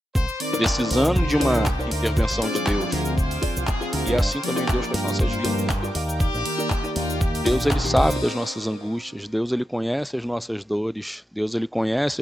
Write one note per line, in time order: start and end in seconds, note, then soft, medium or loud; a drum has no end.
0.15 0.24 C2 loud
0.15 0.40 C5 loud
0.15 4.15 C5 medium
0.15 2.15 A#5 medium
0.15 4.15 D6 medium
0.15 kick loud
0.15 cabasa medium
0.28 cabasa soft
0.39 1.13 D#3 medium
0.39 1.13 C4 medium
0.39 1.14 A#4 medium
0.39 0.91 D5 loud
0.39 1.13 D5 medium
0.39 open hi-hat loud
0.53 0.65 D#4 loud
0.53 0.65 A#4 loud
0.53 0.66 C5 loud
0.53 0.66 D5 loud
0.53 cabasa medium
0.65 kick loud
0.65 clap loud
0.65 cabasa medium
0.78 1.10 D#4 medium
0.78 1.10 A#4 medium
0.78 1.10 C5 medium
0.78 1.11 D5 loud
0.78 cabasa soft
0.91 1.35 C2 loud
0.91 1.02 A#4 loud
0.91 open hi-hat loud
1.05 cabasa medium
1.15 1.30 D#3 medium
1.15 1.30 C4 medium
1.15 1.30 D4 medium
1.15 1.31 G4 medium
1.15 1.63 C5 loud
1.15 kick loud
1.15 cabasa medium
1.30 cabasa soft
1.40 1.85 C2 medium
1.40 1.51 D#3 medium
1.40 1.52 C4 medium
1.40 1.52 D4 medium
1.40 1.60 D#4 loud
1.40 1.60 A#4 loud
1.40 1.52 A#4 loud
1.40 1.61 C5 loud
1.40 1.61 D5 loud
1.40 open hi-hat loud
1.54 1.67 D#3 medium
1.54 1.67 C4 medium
1.54 1.67 D4 medium
1.54 1.68 A#4 medium
1.54 cabasa medium
1.66 1.91 G4 loud
1.66 kick loud
1.66 clap loud
1.66 cabasa medium
1.79 2.16 D#4 medium
1.79 2.17 A#4 medium
1.79 2.17 C5 medium
1.79 2.17 D5 loud
1.79 cabasa soft
1.91 2.23 D2 medium
1.91 2.16 A#4 loud
1.91 open hi-hat loud
2.06 cabasa medium
2.17 2.42 C5 loud
2.17 5.91 F5 medium
2.17 4.17 G#5 medium
2.17 kick loud
2.17 cabasa medium
2.30 2.38 G#1 medium
2.30 cabasa soft
2.41 3.78 F3 medium
2.41 3.78 C4 medium
2.41 3.79 D4 medium
2.41 3.79 G#4 medium
2.41 2.92 D5 loud
2.41 open hi-hat loud
2.55 2.67 F4 loud
2.55 2.67 G#4 loud
2.55 2.67 C5 loud
2.55 2.68 D5 loud
2.55 cabasa medium
2.67 kick loud
2.67 clap loud
2.67 cabasa medium
2.80 3.11 F4 medium
2.80 3.12 G#4 medium
2.80 3.12 C5 medium
2.80 3.12 F5 loud
2.80 cabasa soft
2.92 3.36 D2 loud
2.92 3.17 A#4 loud
2.92 open hi-hat loud
3.05 cabasa medium
3.17 3.64 C5 loud
3.17 kick loud
3.17 cabasa medium
3.31 open hi-hat medium
3.31 cabasa soft
3.42 3.62 F4 loud
3.42 3.62 G#4 loud
3.42 3.62 C5 loud
3.42 3.63 D5 loud
3.42 kick medium
3.42 open hi-hat loud
3.56 3.64 C2 medium
3.56 cabasa medium
3.67 3.93 G#4 loud
3.67 kick loud
3.67 clap loud
3.67 cabasa medium
3.81 4.17 F3 medium
3.81 4.17 C4 medium
3.81 4.17 D4 medium
3.81 4.18 F4 medium
3.81 4.18 G#4 medium
3.81 4.17 G#4 medium
3.81 4.18 C5 medium
3.81 4.19 F5 medium
3.81 cabasa soft
3.93 4.02 D2 loud
3.93 4.18 A#4 medium
3.93 open hi-hat loud
4.07 4.14 G#1 loud
4.07 cabasa medium
4.18 4.27 G2 loud
4.18 7.93 A#4 medium
4.18 4.44 C5 loud
4.18 7.93 G5 medium
4.18 7.93 D6 medium
4.18 kick loud
4.18 cabasa medium
4.32 cabasa soft
4.43 5.16 F3 medium
4.43 5.16 A#3 medium
4.43 5.17 D4 medium
4.43 5.17 G4 medium
4.43 4.94 D5 loud
4.43 open hi-hat loud
4.56 4.68 F4 loud
4.56 4.69 G4 loud
4.56 4.69 A#4 loud
4.56 4.69 D5 loud
4.56 cabasa medium
4.68 kick loud
4.68 clap loud
4.68 cabasa medium
4.82 5.13 F4 medium
4.82 5.13 G4 medium
4.82 5.14 A#4 medium
4.82 5.14 D5 loud
4.82 cabasa soft
4.94 5.38 G2 loud
4.94 5.19 A#4 loud
4.94 open hi-hat loud
5.08 cabasa medium
5.19 5.33 F3 medium
5.19 5.34 A#3 medium
5.19 5.34 D4 medium
5.19 5.34 F4 loud
5.19 5.66 C5 loud
5.19 kick loud
5.19 cabasa medium
5.33 cabasa soft
5.44 5.88 G2 medium
5.44 5.55 F3 medium
5.44 5.55 A#3 medium
5.44 5.55 D4 medium
5.44 5.64 F4 loud
5.44 5.64 G4 loud
5.44 5.55 G4 loud
5.44 5.64 A#4 loud
5.44 5.64 D5 loud
5.44 open hi-hat loud
5.57 5.70 F3 medium
5.57 5.70 A#3 medium
5.57 5.70 D4 medium
5.57 5.70 G4 medium
5.57 cabasa medium
5.70 5.93 G4 medium
5.70 kick loud
5.70 clap loud
5.70 cabasa medium
5.83 5.94 F4 medium
5.83 5.94 G4 medium
5.83 5.94 A#4 medium
5.83 5.95 D5 medium
5.83 cabasa soft
5.94 6.26 D#2 loud
5.94 6.45 D#4 loud
5.94 6.45 G4 medium
5.94 6.46 A#4 medium
5.94 6.46 D5 loud
5.94 open hi-hat loud
6.09 cabasa medium
6.20 6.92 G4 loud
6.20 kick loud
6.20 cabasa medium
6.34 6.41 A#1 medium
6.34 cabasa soft
6.44 7.68 D#3 medium
6.44 7.69 A#3 medium
6.44 7.69 G4 medium
6.44 7.69 D5 medium
6.44 open hi-hat loud
6.58 6.70 D#4 loud
6.58 6.70 G4 loud
6.58 6.71 A#4 loud
6.58 6.71 D5 loud
6.58 cabasa medium
6.70 kick loud
6.70 clap loud
6.70 cabasa medium
6.84 7.15 D#4 medium
6.84 7.15 G4 medium
6.84 7.15 A#4 medium
6.84 7.16 D5 loud
6.84 cabasa soft
6.95 7.40 D#2 loud
6.95 7.21 F4 loud
6.95 open hi-hat loud
7.10 cabasa medium
7.20 7.71 G4 loud
7.20 kick loud
7.20 cabasa medium
7.35 open hi-hat medium
7.35 cabasa soft
7.45 7.96 A#1 loud
7.45 7.65 D#4 loud
7.45 7.66 G4 loud
7.45 7.66 A#4 loud
7.45 7.66 D5 loud
7.45 kick medium
7.45 open hi-hat loud
7.60 cabasa medium
7.71 7.80 D#3 medium
7.71 7.80 A#3 medium
7.71 7.80 D4 medium
7.71 7.81 G4 medium
7.71 kick loud
7.71 clap loud
7.71 cabasa medium
7.84 7.94 D#3 loud
7.84 7.96 A#3 medium
7.84 7.95 D#4 medium
7.84 7.96 G4 medium
7.84 7.97 G4 loud
7.84 7.95 A#4 medium
7.84 7.97 D5 medium
7.84 7.96 F5 loud
7.84 cabasa soft
7.95 8.20 C2 loud
7.95 8.15 D#3 medium
7.95 8.15 C4 medium
7.95 8.20 C4 medium
7.95 8.16 D4 medium
7.95 8.20 D#4 medium
7.95 8.20 A#4 medium
7.95 8.17 A#4 loud
7.95 8.20 C5 medium
7.95 8.20 D5 loud
7.95 8.20 D#5 medium
7.95 8.20 D6 medium
7.95 kick loud
7.95 crash medium
8.11 cabasa medium